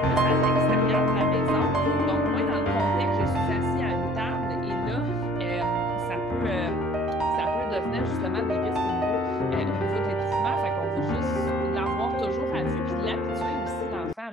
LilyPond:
\new Staff \with { instrumentName = "Grand piano" } { \time 3/4 \key f \mixolydian \tempo 4 = 115 << { a''16 <ees'' c'''>16 a'16 <ees'' c'''>16 ees''16 <ees'' c'''>16 a'16 <ees'' c'''>16 c'''16 <ees'' c'''>16 a'16 <ees'' c'''>16 | a''16 <d'' c'''>16 a'16 <d'' c'''>16 d''16 <d'' c'''>16 a'16 <d'' c'''>16 f''16 <d'' bes''>16 f'16 <d'' bes''>16 | f''16 <f'' a''>16 f'16 <f'' a''>16 f''16 <f'' a''>16 f'16 <f'' a''>16 a''16 <f'' a''>16 f'16 <f'' a''>16 | r4. bes''8 r4 |
r4. bes''8 r4 | r4. a''8 r4 | r4. bes''8 r4 | r4. c'''8 r4 |
r4. a''8 r4 | } \\ { <f,, f,>8 ees'8 ees'16 a8 r8 ees'8 ees'16 | <fis,, fis,>8 d'16 ees'16 d'16 a8 r16 g,4 | <f,, f,>4~ <f,, f,>16 c'8 r4 r16 | bes,,16 d'16 f'16 bes'16 d''16 f''8 f''16 d''16 bes'16 f'16 f,16 |
ees,16 ees'16 g'16 bes'16 ees''16 g''8 g''16 ees''16 bes'16 g'16 bes,16 | f,16 ees'16 ges'16 a'16 ees''16 ges''8 ges''16 ees''16 a'16 ges'16 c16 | g,16 d'16 g'16 bes'16 d''16 g''8 g''16 d''16 bes'16 g'16 d16 | ees,16 c'16 g'16 c''16 g'16 g''8 g''16 c''16 g'16 c'16 ees16 |
ees,16 c'16 f'16 a'16 c''16 f''8 f''16 c''16 a'16 f'16 ees16 | } >> }